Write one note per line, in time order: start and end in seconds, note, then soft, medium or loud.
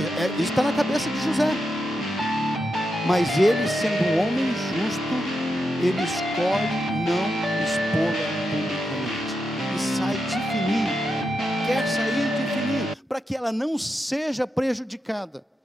0.05 0.39 G2 medium
0.05 0.39 D3 loud
0.05 0.39 G3 loud
0.40 0.92 D2 medium
0.40 0.93 A2 medium
0.40 0.93 D3 loud
0.94 1.47 C3 medium
0.94 1.47 G3 medium
0.94 1.47 C4 medium
1.48 2.00 D2 medium
1.48 2.01 A2 medium
1.48 2.00 D3 medium
2.01 2.19 G2 medium
2.01 2.19 D3 medium
2.01 2.19 G3 loud
2.19 2.54 D2 medium
2.19 2.54 A2 medium
2.19 2.55 D3 medium
2.19 2.54 A5 medium
2.55 2.70 D2 medium
2.55 2.70 A2 medium
2.55 2.73 G5 medium
2.74 3.27 A2 medium
2.74 3.27 E3 medium
2.74 3.28 A3 medium
2.74 2.92 A5 medium
2.93 3.10 G#5 medium
3.12 3.28 G5 medium
3.27 3.81 D2 medium
3.27 3.82 A2 loud
3.27 3.82 D3 medium
3.27 3.46 F5 medium
3.48 3.64 D5 medium
3.66 4.17 D#5 medium
3.81 4.35 G#2 medium
3.81 4.35 D#3 medium
3.81 4.35 G#3 medium
4.36 4.71 G2 medium
4.36 4.71 D3 medium
4.36 4.71 G3 loud
4.71 5.24 D2 medium
4.71 5.25 A2 medium
4.71 5.25 D3 loud
5.26 5.97 F2 medium
5.26 5.98 C3 medium
5.26 5.98 F3 loud
5.98 6.33 D2 medium
5.98 6.33 A2 loud
5.98 6.33 D3 loud
5.98 6.16 G5 loud
6.17 6.34 F5 medium
6.34 6.51 D3 medium
6.34 6.52 A3 medium
6.34 6.52 D4 medium
6.34 6.52 G5 medium
6.52 6.87 D2 medium
6.52 6.87 A2 medium
6.52 6.88 D3 medium
6.52 6.70 F5 medium
6.71 6.88 G5 medium
6.88 7.02 D2 medium
6.88 7.03 A2 medium
6.88 7.06 G5 medium
7.06 7.59 A2 medium
7.06 7.60 E3 medium
7.06 7.60 A3 loud
7.06 7.24 G5 medium
7.25 7.42 G5 medium
7.43 9.01 D5 medium
7.60 8.14 D2 medium
7.60 8.14 A2 medium
7.60 8.15 D3 loud
8.14 8.67 G#2 medium
8.14 8.68 D#3 medium
8.14 8.68 G#3 loud
8.68 9.03 G2 medium
8.68 9.04 D3 medium
8.68 9.04 G3 loud
9.05 9.58 D2 medium
9.05 9.58 A2 medium
9.05 9.58 D3 loud
9.59 10.11 C3 medium
9.59 10.12 G3 medium
9.59 10.12 C4 loud
10.13 10.66 D2 medium
10.13 10.66 A2 medium
10.13 10.66 D3 medium
10.32 10.49 G5 loud
10.51 10.67 F5 medium
10.67 10.84 G2 medium
10.67 10.84 D3 medium
10.67 10.85 G3 loud
10.67 10.85 G5 medium
10.85 11.19 D2 medium
10.85 11.20 A2 medium
10.85 11.20 D3 loud
10.85 11.04 F5 loud
11.06 11.22 G5 medium
11.21 11.35 D2 medium
11.21 11.36 A2 medium
11.21 11.39 G5 medium
11.39 11.92 A2 medium
11.39 11.93 E3 medium
11.39 11.93 A3 medium
11.39 11.58 G5 medium
11.61 11.76 G5 medium
11.77 12.95 D5 loud
11.93 12.46 D2 medium
11.93 12.47 A2 medium
11.93 12.47 D3 loud
12.46 12.95 G#2 loud
12.46 12.95 D#3 loud
12.46 12.95 G#3 medium